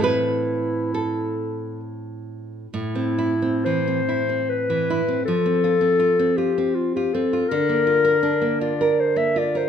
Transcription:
<<
  \new Staff \with { instrumentName = "Clarinet" } { \time 3/4 \key a \minor \tempo 4 = 78 e'2~ e'8 r8 | e'4 c''4 b'4 | a'4. g'8 f'16 g'16 a'8 | bes'4. d''8 c''16 e''16 d''16 c''16 | }
  \new Staff \with { instrumentName = "Nylon-string guitar" } { \time 3/4 \key a \minor << { b'4 a'4 r4 | r2. | r2. | r2. | } \\ { <a, c' e'>2. | a,16 c'16 e'16 c'16 e16 c'16 e'16 c'8 e16 e'16 c'16 | f16 c'16 f'16 c'16 f'16 c'16 f'16 c'8 f'16 c'16 f'16 | d16 bes16 f'16 bes'16 d'16 bes16 f'16 bes'8 bes16 f'16 bes'16 | } >> }
>>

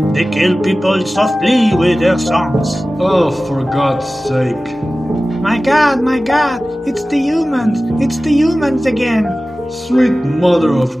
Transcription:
\new Staff \with { instrumentName = "Grand piano" } { \time 3/4 \key ees \major \tempo 4 = 68 << { r4 \tuplet 3/2 { r8 g''4 r4 f''8 } | r4 \tuplet 3/2 { r8 g''4 } r4 | r4 \tuplet 3/2 { r8 fis''4 } r4 | r4 \tuplet 3/2 { r8 f''4 } <ees''' g''' bes'''>4 | } \\ { \tuplet 3/2 { aes,8 d'8 aes'8 c''4 c''8 ees,8 ees'8 c''8 } | \tuplet 3/2 { aes,,8 d'8 aes'8 c''4 c''8 aes'8 d'8 ees,8 } | \tuplet 3/2 { bes,,8 d'8 aes'8 bes'4 bes'8 aes'8 d'8 bes,8 } | \tuplet 3/2 { ees,8 ees'8 g'8 bes'4 bes'8 g'8 ees'8 bes,8 } | } >> }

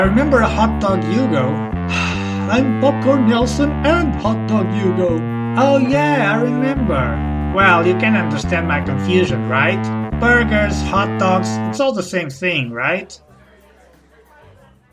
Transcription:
\new Staff \with { instrumentName = "Fingered electric bass" } { \clef bass \time 4/4 \key d \minor \tempo 4 = 72 d,4 a,4 f,8 g,8 a,4 | d,4 a,4 bes,4 d4 | d,4 a,4 f,8 g,8 a,4 | d,4 a,4 r2 | }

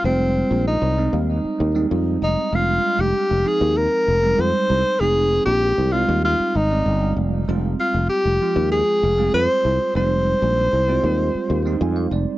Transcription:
<<
  \new Staff \with { instrumentName = "Tenor saxophone" } { \time 4/4 \key f \dorian \tempo 4 = 97 c'4 ees'4 r4. ees'8 | f'8. g'8. aes'8 bes'4 c''4 | aes'8. g'8. f'8 f'8 ees'4 r8 | r8 f'8 g'4 aes'4 c''4 |
c''2.~ c''8 r8 | }
  \new Staff \with { instrumentName = "Tine electric piano" } { \time 4/4 \key f \dorian r1 | r1 | r1 | r1 |
r2. aes''16 f''16 d''8 | }
  \new Staff \with { instrumentName = "Tine electric piano" } { \time 4/4 \key f \dorian <g aes c' f'>4. <g aes c' ees'>4~ <g aes c' ees'>16 <g aes c' ees'>4~ <g aes c' ees'>16 | <g aes c' d'>4. <f aes c' ees'>4~ <f aes c' ees'>16 <g aes c' ees'>4~ <g aes c' ees'>16 | <f aes c' ees'>4. <g aes c' ees'>4~ <g aes c' ees'>16 <g aes c' d''>4~ <g aes c' d''>16 | <g aes c' f'>4. <f aes c' f'>4~ <f aes c' f'>16 <g aes c' f'>4~ <g aes c' f'>16 |
<g aes c' ees'>4. <g aes c' f'>4~ <g aes c' f'>16 <g aes c' ees'>4~ <g aes c' ees'>16 | }
  \new Staff \with { instrumentName = "Fretless electric bass" } { \clef bass \time 4/4 \key f \dorian f,,8. bes,,8 c,8 ees,8 r16 ees,8 f,8 f,,16 r16 | f,,8 r16 f,,16 r16 f,,16 r16 ees,8 r16 f,,8 f,16 r16 c,16 r16 | f,,8. bes,,8 c,8 ees,8 r16 aes,,8 g,,8 f,,8 | f,,8 r16 f,,16 r16 f,,16 r16 ees,8 r16 f,,8 f,16 r16 c,16 r16 |
f,,8. bes,,8 c,8 ees,8 r16 ees,8 f,8 f,,16 r16 | }
>>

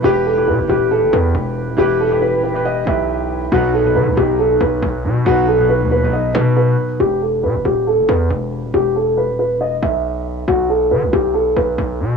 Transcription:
<<
  \new Staff \with { instrumentName = "Grand piano" } { \time 4/4 \key b \phrygian \tempo 4 = 138 g'8 a'8 b'8 g'8 a'8 b'4. | g'8 a'8 b'8 b'8 dis''8 e''4. | fis'8 a'8 b'8 g'8 a'8 b'4. | fis'8 a'8 b'8 b'8 dis''8 b'8 b'4 |
g'8 a'8 b'8 g'8 a'8 b'4. | g'8 a'8 b'8 b'8 dis''8 e''4. | fis'8 a'8 b'8 g'8 a'8 b'4. | }
  \new Staff \with { instrumentName = "Grand piano" } { \time 4/4 \key b \phrygian <e e' g' b'>8 r16 <e e' g' b'>8 r16 <e e' g' b'>4. r4 | <e e' g' b'>8 r16 <e e' g' b'>8. r16 <e e' g' b'>8 r16 <e e' g' b'>4~ <e e' g' b'>16 r16 | <b, fis dis' b'>8 r16 <b, fis dis' b'>8 r16 <b, fis dis' b'>4. r4 | <b, fis dis' b'>8 r16 <b, fis dis' b'>8. r16 <b, fis dis' b'>8 r16 <b, fis dis' b'>4~ <b, fis dis' b'>16 r16 |
r1 | r1 | r1 | }
  \new Staff \with { instrumentName = "808-style bass" } { \clef bass \time 4/4 \key b \phrygian e,,4 b,16 e,,16 dis,,8. g,,16 e,8 e,,8. dis,,16 | e,,4~ e,,16 dis,,8~ dis,,32 e,,8~ e,,32 b,,4. | b,,4 dis16 b,,16 b,,4 b,,8 b,,8 b,8 | b,,4~ b,,16 dis,8~ dis,32 b,,8~ b,,32 b,4 r8 |
e,,4 b,16 e,,16 dis,,8. g,,16 e,8 e,,8. dis,,16 | e,,4~ e,,16 dis,,8~ dis,,32 e,,8~ e,,32 b,,4. | b,,4 dis16 b,,16 b,,4 b,,8 b,,8 b,8 | }
>>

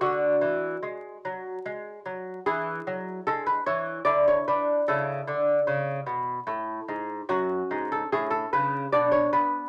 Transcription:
<<
  \new Staff \with { instrumentName = "Lute" } { \time 3/4 \key a \major \tempo 4 = 74 << { fis'2. | gis'4 a'16 b'16 cis''8 d''16 cis''16 b'8 | a'2. | fis'8. a'16 gis'16 a'16 b'8 d''16 cis''16 b'8 | } \\ { r2. | e'2 e'4 | e'2. | cis'2 d'4 | } >> }
  \new Staff \with { instrumentName = "Lute" } { \clef bass \time 3/4 \key a \major d8 e8 gis8 fis8 gis8 fis8 | e8 fis8 gis8 e8 d8 d'8 | cis8 d8 cis8 b,8 a,8 gis,8 | fis,8 gis,8 a,8 cis8 b,8 b8 | }
>>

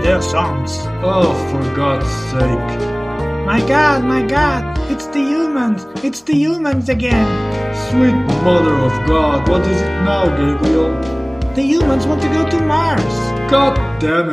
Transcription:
<<
  \new Staff \with { instrumentName = "Grand piano" } { \time 6/8 \key ees \major \tempo 4. = 51 c''4. g'4. | f'8 aes'8 bes'8 g'8 g'8 f'8 | ees'2 r4 | r2. |
r2. | r2. | }
  \new Staff \with { instrumentName = "Horn section" } { \time 6/8 \key ees \major << { c''8 r8 a'8 g'4. | f'4 bes'8 g'8 g'8 f'8 | ees'2 r4 | aes'8 bes'8 bes'8 ces''4. |
bes'4 aes'8 g'4 r8 | r8 g'4 c''4 bes'8 | } \\ { <ees' a'>4. <c' ees'>4. | <aes d'>4. r4. | <g bes>2 r4 | <c' ees'>4. <ees' f'>4. |
<d' g'>4. <bes e'>4. | r8 <c' ees'>4 <f' aes'>4. | } >> }
  \new Staff \with { instrumentName = "Upright piano" } { \time 6/8 \key ees \major <c' ees' f' a'>4 r8 <c' ees' f' a'>4 r8 | <bes des' d' f' aes'>4 r8 <bes d' f' bes'>4 r8 | r2. | <bes c' ees' aes' g''>4 r8 <aes ces' ees' f' aes'>4 r8 |
<bes d' f' g'>4 r8 <bes c' des' e' g'>4 r8 | <aes c' ees' f' g'>4 r8 <aes bes d' f' aes'>4 r8 | }
  \new Staff \with { instrumentName = "Upright piano" } { \clef bass \time 6/8 \key ees \major r2. | bes,4. r4. | r2. | aes4. aes,4. |
d4. c4. | r4. d4. | }
  \new Staff \with { instrumentName = "Tonewheel organ" } { \time 6/8 \key ees \major <ees a c' f'>2. | <d aes bes f'>2. | r2. | r2. |
r2. | r2. | }
  \new Staff \with { instrumentName = "Fingered electric bass" } { \clef bass \time 6/8 \key ees \major f,,4 a,,8 f,,4 a,,8 | bes,,4 d,8 bes,,4 d,8 | r2. | aes,,4 g,,8 aes,,4 d,8 |
ees,4 d,8 c,4 e,,8 | f,,4 g,,8 bes,,4 a,,8 | }
  \new DrumStaff \with { instrumentName = "Drums" } \drummode { \time 6/8 <hh bd>8 hh8 hh8 <hh sn>8 <hh sn>8 <hh bd>8 | <hh bd>8 <hh sn>8 hh8 <hh sn>8 hh8 <hh bd>8 | <cymc bd>4. sn8 tommh8 toml16 tomfh16 | <cymc bd>8 <cymr sn>8 cymr8 <cymr sn>8 cymr8 <bd cymr>8 |
<bd cymr>8 cymr8 cymr8 <cymr sn>8 <cymr sn>8 <bd cymr>8 | <bd cymr>8 <cymr sn>8 cymr8 <cymr sn>8 cymr8 <bd cymr>8 | }
>>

